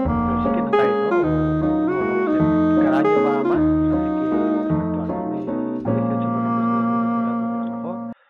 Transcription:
X:1
M:3/4
L:1/8
Q:"Swing" 1/4=155
K:Bbm
V:1 name="Alto saxophone"
B,3 A2 F | E2 E G2 E- | E3 A2 F | E6- |
E4 z2 | B,6- | B,6 |]
V:2 name="Grand piano"
F,,,2 [A,B,D] z [A,B,D] z | E,,2 [G,DEF] z [A,B,_FG] z | [F,,=A,]2 [G,A,DEF] z [A,=B,^C^D] z | [E,,E,]2 [G,DEF] z [A,B,_FG] z |
[F,,=A,]2 [G,A,DEF] z [A,=B,^C^D] z | [B,,F,A,CD]6- | [B,,F,A,CD]6 |]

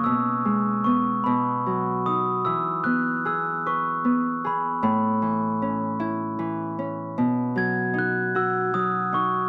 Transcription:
X:1
M:6/8
L:1/8
Q:3/8=50
K:E
V:1 name="Glockenspiel"
e'2 c' b2 d' | e' f' e' c'2 b | b2 z4 | z g' f' e' d' c' |]
V:2 name="Harp"
B,, G, B, B,, F, D | E, B, G B B, G | A,, E, C E E, C | B,, F, D F F, D |]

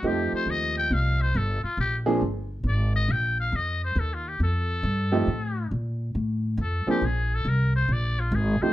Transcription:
X:1
M:4/4
L:1/8
Q:"Swing" 1/4=137
K:Fmix
V:1 name="Muted trumpet"
G c e g f c A F | G z3 d e g f | e c (3A F G A4- | A2 z4 A G |
_A =A B c d F _A c |]
V:2 name="Grand piano"
[F,A,CEG]4- [F,A,CEG] z3 | z [F,B,CD_A] z6 | z6 z [F,A,CEG] | z6 z [F,B,CD_A] |
z6 z [F,A,CEG] |]
V:3 name="Upright bass" clef=bass
F,, z E,,2 C,,2 G,,, z | B,,,2 G,,,2 _A,,,2 B,,,2 | F,,2 E,,2 F,,2 G,,2 | A,,2 B,,2 A,,2 F,, z |
B,,,2 C,,2 B,,,2 _A,,, z |]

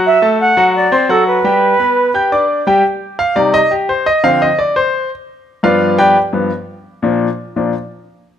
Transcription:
X:1
M:4/4
L:1/8
Q:1/4=172
K:Gphr
V:1 name="Flute"
=e2 ^f2 d2 =A =B- | =B6 z2 | z8 | z8 |
z8 | z8 |]
V:2 name="Grand piano"
[^F,^F^f] [=A,=A=a]2 [F,Ff]2 [Ccc'] [F,Ff]2 | [G,Gg]2 [=B,=B=b]2 [Ggg'] [Ddd']2 [G,Gg] | z2 f d e G c e | f e d c2 z3 |
[F=Bdf]2 [GBdg] z4 z | z8 |]
V:3 name="Grand piano" clef=bass
z8 | z8 | z3 [C,G,E] z4 | [D,F,C] z6 z |
[G,,F,=B,]3 z [G,,F,B,] z3 | [B,,F,D] z2 [B,,F,D] z4 |]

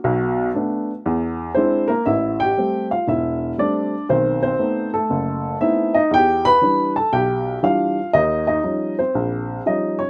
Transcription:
X:1
M:4/4
L:1/8
Q:"Swing" 1/4=119
K:Am
V:1 name="Upright piano"
z6 [^B,^B] [_B,_B] | [Ee] [Gg]2 [Ff] [Ee]2 [Dd]2 | [Cc] [Cc]2 [A,A]3 [Ee] [^D^d] | [Gg] [Bb]2 [Aa] [Gg]2 [Ff]2 |
[^D^d] [Dd]2 [Cc]3 d [^C^c] |]
V:2 name="Upright piano" clef=bass
[B,,,B,,]2 [A,B,D] z E,,2 [^G,DE] z | A,,,2 [G,A,C] z E,,,2 [G,A,C] z | [B,,,^D,]2 [A,B,C^D] z ^F,,,2 [A,B,CD] z | E,,2 [E,G,D] z B,,,2 [E,G,D] z |
^D,,2 [^E,G,^C^D] z ^A,,,2 [E,G,CD] z |]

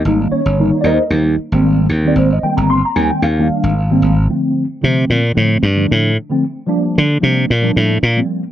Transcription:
X:1
M:4/4
L:1/16
Q:"Swing 16ths" 1/4=113
K:Bb
V:1 name="Tine electric piano"
z2 [_D_d]4 [EBc=de]2 z6 z d | c e g b c' b _a g f6- f z | z16 | z16 |]
V:2 name="Tine electric piano" clef=bass
[E,G,B,E]3 z [E,G,B,E]3 z [E,G,B,E]2 z [E,G,B,C]3 z [E,G,B,C]- | [E,G,B,C] z [E,G,B,C]3 z [E,G,B,C]2 z [E,G,B,D]3 z [E,G,B,C]2 z | [D,F,A,C]3 z [D,F,A,C]3 z [D,F,A,C]2 z [D,F,A,D]3 z [D,F,A,C] | z2 [F,G,B,D]3 z [F,G,B,D]2 z [F,G,B,D]3 z [F,G,B,C]2 z |]
V:3 name="Slap bass" clef=bass
_A,,,2 z G,,,2 z E,, z E,,2 z A,,,3 E,,2 | _A,,,2 z G,,,2 z E,, z E,,2 z A,,,3 A,,,2 | z4 C,2 B,,2 A,,2 G,,2 A,,2 z2 | z4 D,2 C,2 B,,2 A,,2 B,,2 z2 |]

